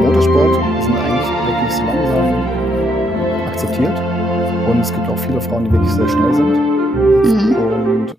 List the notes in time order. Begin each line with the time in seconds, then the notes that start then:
Already playing: G3 E4 G4 C5
0.02 E2 C4 G4 C6
0.33 G3 E4 G4 C5
0.62 D2 F3 A3 D4 F4 A4 F5 A5
0.92 D4 D6
1.23 A#3 A#5
1.85 C2 F3 A3 C4 F4 A4 C5 A5
2.14 F3 F5
2.46 G3 A#3 E4 A#4 C5 G5
2.78 E3 D4 E5
3.10 F2 E3 A3 C4 F4 A4 C5 E5
3.76 F3 A3 C4 F4 A4 C5 F5
5.70 F2 D4 F4
6.02 C5
6.31 A4 F5 A5 C6
6.78 F4
6.93 C2 C4 G4
7.23 A#3
7.53 C4 F4 F5 A5 C6
7.70 A4
7.84 G4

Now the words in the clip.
Motorsport sind eigentlich wirklich so langsam akzeptiert. Und es gibt auch viele Frauen, die wirklich sehr schnell sind. Mhm. Und